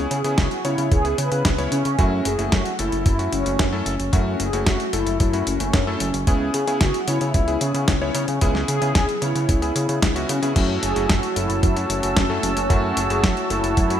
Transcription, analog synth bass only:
0.11 0.23 C#3 loud
0.25 0.36 C#3 medium
0.38 0.49 C#2 loud
0.65 0.76 C#3 medium
0.78 0.90 C#3 medium
0.92 1.14 C#2 medium
1.18 1.30 C#3 medium
1.32 1.43 C#3 loud
1.45 1.68 C#2 medium
1.72 1.83 C#3 medium
1.86 1.97 C#3 loud
1.99 2.21 F#2 loud
2.26 2.37 F#1 loud
2.39 2.50 F#1 medium
2.52 2.64 F#2 medium
2.79 2.91 F#1 medium
2.93 3.04 F#1 medium
3.06 3.29 F#2 medium
3.33 3.44 F#1 loud
3.46 3.57 F#1 medium
3.59 3.82 F#2 medium
3.86 3.98 F#1 loud
4.00 4.11 F#1 medium
4.13 4.36 F#2 loud
4.40 4.51 F#1 medium
4.53 4.65 F#1 medium
4.67 4.78 F#2 medium
4.93 5.05 F#1 medium
5.07 5.18 F#1 medium
5.20 5.43 F#2 medium
5.47 5.58 F#1 loud
5.61 5.72 F#1 medium
5.74 5.97 F#2 loud
6.01 6.12 F#1 loud
6.14 6.25 F#1 medium
6.27 6.50 C#2 loud
6.54 6.66 C#3 loud
6.68 6.79 C#3 medium
6.81 6.92 C#2 medium
7.08 7.19 C#3 medium
7.21 7.33 C#3 medium
7.34 7.57 C#2 medium
7.61 7.73 C#3 medium
7.75 7.86 C#3 medium
7.88 8.11 C#2 loud
8.15 8.26 C#3 loud
8.28 8.40 C#3 medium
8.42 8.64 C#2 loud
8.69 8.80 C#3 loud
8.82 8.93 C#3 medium
8.95 9.07 C#2 medium
9.22 9.33 C#3 medium
9.36 9.47 C#3 medium
9.49 9.72 C#2 medium
9.76 9.87 C#3 medium
9.89 10.00 C#3 medium
10.02 10.25 C#2 medium
10.29 10.41 C#3 loud
10.43 10.54 C#3 medium
10.56 10.79 F#2 loud
10.83 10.94 F#1 loud
10.96 11.08 F#1 medium
11.09 11.21 F#2 medium
11.37 11.48 F#1 medium
11.50 11.61 F#1 medium
11.63 11.86 F#2 medium
11.90 12.01 F#1 loud
12.03 12.15 F#1 medium
12.17 12.39 F#2 loud
12.43 12.55 F#1 loud
12.57 12.68 F#1 medium
12.70 12.93 F#2 loud
12.97 13.08 F#1 medium
13.10 13.22 F#1 medium
13.23 13.35 F#2 medium
13.50 13.62 F#1 medium
13.63 13.75 F#1 medium
13.77 13.99 F#2 medium

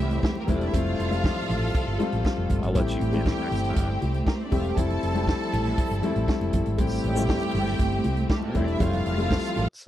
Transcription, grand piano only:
0.00 0.47 G3 medium
0.00 0.48 A3 medium
0.00 0.48 C4 medium
0.00 0.48 E4 medium
0.47 0.65 G3 medium
0.47 0.66 A3 medium
0.47 0.66 C4 medium
0.47 0.66 E4 medium
0.72 0.99 G3 medium
0.72 0.99 A3 medium
0.72 1.00 C4 medium
0.72 1.00 E4 medium
1.10 1.72 G3 medium
1.10 1.73 A3 medium
1.10 1.73 C4 medium
1.10 1.73 F4 medium
1.99 2.52 G3 medium
1.99 2.52 A3 medium
1.99 2.53 C4 medium
1.99 2.53 F4 loud
2.74 3.01 G3 medium
2.74 3.01 A3 medium
2.74 3.02 C4 medium
2.74 3.02 E4 medium
3.13 3.83 G3 medium
3.13 3.83 A3 medium
3.13 3.84 C4 medium
3.13 3.84 E4 medium
4.51 4.69 G3 medium
4.51 4.69 A3 medium
4.51 4.69 C4 medium
4.51 4.70 G4 medium
4.76 5.03 G3 medium
4.76 5.03 A3 medium
4.76 5.03 C4 medium
4.76 5.03 E4 medium
5.14 5.76 G3 medium
5.14 5.76 A3 medium
5.14 5.76 C4 medium
5.14 5.77 E4 medium
6.02 6.55 G3 medium
6.02 6.56 A3 medium
6.02 6.56 C4 medium
6.02 6.56 E4 medium
6.78 7.05 G3 medium
6.78 7.05 A3 medium
6.78 7.05 C4 medium
6.78 7.05 E4 medium
7.16 7.86 G3 medium
7.16 7.87 A3 medium
7.16 7.87 C4 medium
7.16 7.87 E4 medium
8.54 8.72 G3 medium
8.54 8.73 A3 medium
8.54 8.73 C4 medium
8.54 8.73 E4 loud
8.79 9.06 G3 medium
8.79 9.07 A3 medium
8.79 9.07 C4 medium
8.79 9.07 E4 medium
9.18 9.69 G3 medium
9.18 9.69 A3 medium
9.18 9.69 C4 medium
9.18 9.69 F4 medium

